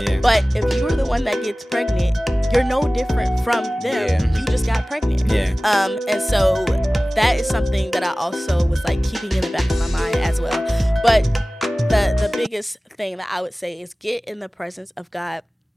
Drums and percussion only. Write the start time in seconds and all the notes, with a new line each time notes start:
0.07 finger snap, kick, cross-stick, shaker
0.23 shaker
0.34 snare, high agogo, low woodblock, shaker
0.51 mid tom, shaker
0.62 shaker
0.71 snare
0.78 shaker
0.89 kick, high agogo, shaker
1.05 shaker
1.17 shaker
1.32 finger snap, cross-stick, high agogo, shaker
1.44 shaker
1.61 shaker
1.72 finger snap, cross-stick, high agogo, shaker
1.88 shaker
1.99 kick, shaker
2.15 high agogo, shaker
2.27 finger snap, kick, cross-stick, shaker
2.43 shaker
2.54 finger snap, kick, cross-stick, high agogo, low woodblock, shaker
2.71 shaker
2.82 kick, shaker
2.98 shaker
3.09 kick, high agogo, shaker
3.25 shaker
3.37 shaker
3.53 finger snap, cross-stick, high agogo, shaker
3.64 shaker
3.81 shaker
3.92 high agogo, shaker
4.08 shaker
4.19 kick, shaker
4.35 high agogo, shaker
4.47 finger snap, kick, cross-stick, shaker
4.63 shaker
4.75 finger snap, cross-stick, high agogo, low woodblock, shaker
4.91 shaker
5.02 shaker
5.18 shaker
5.29 kick, high agogo, shaker
5.46 shaker
5.57 shaker
5.73 finger snap, cross-stick, high agogo, shaker
5.84 shaker
6.01 shaker
6.12 finger snap, cross-stick, high agogo, shaker
6.28 shaker
6.39 kick, shaker
6.55 high agogo, shaker
6.67 finger snap, kick, cross-stick, shaker
6.84 shaker
6.95 finger snap, kick, cross-stick, high agogo, low woodblock, shaker
7.11 shaker
7.22 kick, shaker
7.38 shaker
7.50 kick, high agogo, shaker
7.66 shaker
7.78 shaker
7.93 finger snap, cross-stick, high agogo, shaker
8.05 shaker
8.21 shaker
8.33 high agogo, shaker
8.49 shaker
8.60 kick, shaker
8.75 high agogo, shaker
8.87 finger snap, kick, cross-stick, shaker
9.04 shaker
9.15 snare, high agogo, low woodblock, shaker
9.31 snare, shaker
9.42 snare, shaker
9.58 snare, shaker
9.70 kick, crash, high agogo, shaker
9.98 open hi-hat, shaker
10.13 finger snap, kick, cross-stick, high agogo, shaker
10.24 kick, low woodblock, shaker
10.53 clap, high agogo, shaker
10.69 shaker
10.80 kick, shaker
10.96 high agogo
11.08 finger snap, kick, cross-stick, shaker
11.23 mid tom, shaker
11.35 finger snap, cross-stick, high agogo, low woodblock, shaker
11.62 clap, shaker
11.79 mid tom, shaker
11.90 kick, high agogo, shaker
12.18 open hi-hat, shaker
12.33 finger snap, cross-stick, high agogo, shaker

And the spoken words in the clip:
Yeah. But if you are the one that gets pregnant, you're no different from them. Yeah. Mhm. You just got pregnant. Yeah. Um, and so that is something that I also was like keeping in the back of my mind as well. But the the biggest thing that I would say is get in the presence of God